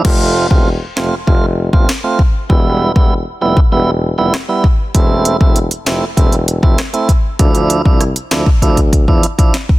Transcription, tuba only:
\new Staff \with { instrumentName = "Tuba" } { \clef bass \time 4/4 \key f \lydian \tempo 4 = 98 f,,8. e,,8 r16 f,,16 r16 f,,8. g,,16 r4 | e,,8. e,,8 r16 f,,16 r16 e,,8. f,,16 r4 | e,,8. e,,8 r16 f,,16 r16 e,,8. f,,16 r4 | d,8. c,8 r16 d,16 r16 d,8. e,16 r4 | }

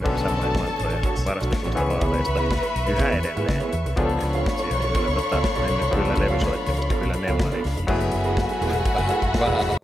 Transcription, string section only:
\new Staff \with { instrumentName = "String section" } { \time 4/4 \key fis \minor \tempo 4 = 123 << { cis'''1~ | cis'''1 | <a' b''>1~ | <a' b''>1 |
<a b''>1 | } \\ { <a' cis''>2.~ <a' cis''>8 <b' e''>8~ | <b' e''>1 | <d' eis''>1~ | <d' eis''>1 |
<e'' gis''>1 | } >> }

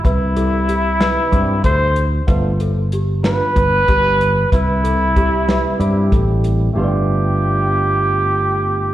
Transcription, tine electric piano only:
\new Staff \with { instrumentName = "Tine electric piano" } { \time 7/8 \key g \mixolydian \tempo 4 = 94 r8 <g c' e' g'>4. <g c' e' g'>8 r4 | <a b d' f'>8 r4 <a b d' f'>8 r4. | r4 <g c' e' g'>4 <g c' e' g'>4. | <a b d' f'>2.~ <a b d' f'>8 | }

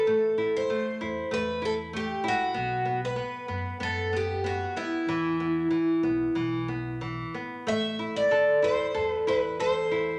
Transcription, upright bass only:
\new Staff \with { instrumentName = "Upright bass" } { \clef bass \time 4/4 \key e \minor \tempo 4 = 95 a,,4. e,8 e,2 | b,,4. fis,8 fis,2 | e,4. b,,8 b,,2 | \key a \minor a,,4. e,8 e,2 | }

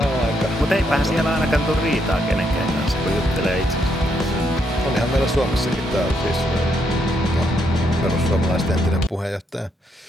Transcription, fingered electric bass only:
\new Staff \with { instrumentName = "Fingered electric bass" } { \clef bass \time 4/4 \key e \minor \tempo 4 = 159 a,,8 a,,8 a,,8 a,,8 a,,8 a,,8 a,,8 e,,8 | a,,8 a,,8 a,,8 a,,8 a,,8 a,,8 d,8 e,,8 | e,,8 e,,8 e,,8 e,,8 e,,8 e,,8 e,,8 ais,,8 | b,,8 b,,8 b,,8 b,,8 b,,8 b,,8 b,,8 b,,8 |
e,,1~ | e,,1 | }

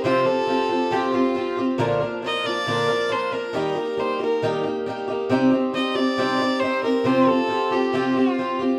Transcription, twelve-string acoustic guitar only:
\new Staff \with { instrumentName = "Twelve-string acoustic guitar" } { \time 4/4 \key f \mixolydian \tempo 4 = 137 <c f c' f' g'>8 <c' f' g'>8 <f c' f' g'>8 <c' f' g'>8 <c f c' f' g'>8 <c' f' g'>8 <f c' f' g'>8 <c' f' g'>8 | <bes, d f bes d' bes'>8 <f bes d' bes'>8 <f bes d' bes'>8 <f bes d' bes'>8 <bes, d f bes d' bes'>8 <f bes d' bes'>8 <f bes d' bes'>8 <f bes d' bes'>8 | <ees g bes ees' g'>8 <bes ees' g'>8 <g bes ees' g'>8 <bes ees' g'>8 <ees g bes ees' g'>8 <bes ees' g'>8 <g bes ees' g'>8 <bes ees' g'>8 | <c g c' ees' g'>8 <c' ees' g'>8 <g c' ees' g'>8 <c' ees' g'>8 <c g c' ees' g'>8 <c' ees' g'>8 <g c' ees' g'>8 <c' ees' g'>8 |
<c f c' f' g'>8 <f' g'>8 <f c' f' g'>8 <c' f' g'>8 <c f c' f' g'>8 <c' f' g'>8 <f c' f' g'>8 <c' f' g'>8 | }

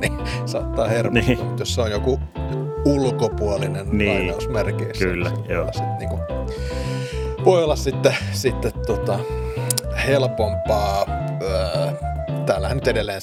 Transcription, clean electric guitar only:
\new Staff \with { instrumentName = "Clean electric guitar" } { \time 4/4 \key d \dorian \tempo 4 = 110 r16 <a d' f' b'>16 <a d' f' b'>16 r8. <a d' f' b'>16 r8. <a d' f' b'>16 r8. <f c' e' a'>16 r16 | r16 <f c' e' a'>16 <f c' e' a'>16 r8. <f c' e' a'>16 r8. <f c' e' a'>16 r8. <f c' e' a'>16 r16 | r16 <g c' e' b'>16 <g c' e' b'>16 r8. <g c' e' b'>16 r8. <g c' e' b'>16 r8. <g c' e' b'>16 r16 | r16 <g c' e' b'>16 <g c' e' b'>16 r8. <g c' e' b'>16 r8. <g c' e' b'>16 r8. <g c' e' b'>16 r16 |
r16 <a d' f' b'>16 <a d' f' b'>16 r8. <a d' f' b'>16 r8. <a d' f' b'>16 r8. <f c' e' a'>16 r16 | r16 <f c' e' a'>16 <f c' e' a'>16 r8. <f c' e' a'>16 r8. <f c' e' a'>16 r8. <f c' e' a'>16 r16 | }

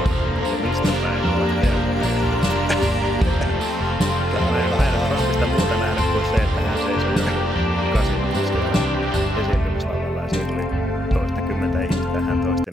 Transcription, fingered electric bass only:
\new Staff \with { instrumentName = "Fingered electric bass" } { \clef bass \time 4/4 \key f \major \tempo 4 = 76 f,,8 r16 f,,16 f,,8 f,8 f,,8 bes,,8 f,,8 g,,8 | f,,8 r16 f,,16 f,,8 f,8 f,,8 c,8 f,,8 g,,8 | f,,8 r16 f,,16 f,,8 f,8 c,8 g,8 c,8 g,,8 | f,,8 f,,8 f,,8 g,,8 f,,8 f,,8 f,,8 f,,8 | }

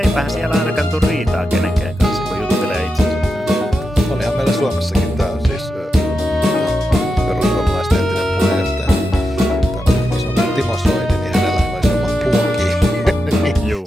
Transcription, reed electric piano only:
<<
  \new Staff \with { instrumentName = "Reed electric piano" } { \time 4/4 \key ees \minor \tempo 4 = 122 <bes f' aes' ees''>16 r16 <bes f' aes' ees''>8 r16 <bes f' aes' ees''>8 r16 <bes f' aes' ees''>16 r16 <bes f' aes' ees''>8 r16 <bes f' aes' ees''>8 r16 | <ces' ges' aes' ees''>16 r16 <ces' ges' aes' ees''>8 r16 <ces' ges' aes' ees''>8 r16 <ces' ges' aes' ees''>16 r16 <ces' ges' aes' ees''>8 r16 <ces' ges' aes' ges''>8 r16 | <bes f' aes' d''>16 r16 <bes f' aes' d''>8 r16 <bes f' aes' d''>8 r16 <bes f' aes' d''>16 r16 <bes f' aes' d''>8 r4 | <des' ees' ges' bes' ees''>16 r16 <des' ees' ges' bes' ees''>8 r16 <des' ees' ges' bes' ees''>8 r16 <des' ees' ges' bes' ees''>16 r16 <des' ees' ges' bes' ees''>8 r16 <des' ees' ges' bes' ees''>8 r16 |
<des' fes' ges' bes' fes''>16 r16 <des' fes' ges' bes' fes''>8 r16 <des' fes' ges' bes' fes''>8 r16 <des' fes' ges' bes' fes''>16 r16 <des' fes' ges' bes' fes''>8 r16 <des' fes' ges' bes' fes''>8 r16 | <b dis' fis' ais' dis''>16 r16 <b dis' fis' ais' des''>8 r16 <b dis' fis' ais' dis''>8 r16 <b dis' fis' ais' dis''>16 r16 <b dis' fis' ais' dis''>8 r16 <b dis' fis' ais' dis''>8 r16 | <bes d' f' aes' d''>16 r16 <bes d' f' aes' d''>8 r16 <bes d' f' aes' bes'>8 r16 <bes d' f' aes' d''>16 r16 <bes d' f' aes' d''>8 r16 <bes d' f' aes' d''>8 r16 | }
  \new Staff \with { instrumentName = "Reed electric piano" } { \clef bass \time 4/4 \key ees \minor bes,4. r2 r8 | aes,4. r2 r8 | bes,4. r2 r8 | ees4. r2 r8 |
r1 | b,4. r2 r8 | bes,4. r2 r8 | }
>>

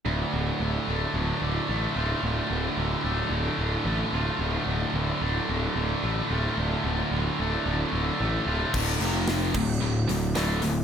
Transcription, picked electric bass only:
\new Staff \with { instrumentName = "Picked electric bass" } { \clef bass \time 4/4 \key d \minor \tempo 4 = 111 d,,8 d,,8 d,,8 d,,8 d,,8 d,,8 a,,8 d,,8 | d,,8 d,,8 d,,8 d,,8 d,,8 d,,8 a,,8 d,,8 | d,,8 d,,8 d,,8 d,,8 d,,8 d,,8 a,,8 d,,8 | d,,8 d,,8 d,,8 d,,8 d,,8 d,,8 a,,8 d,,8 |
d,,8 f,,4 d,,8 d,,8 d,,8 d,,8 d,,8 | }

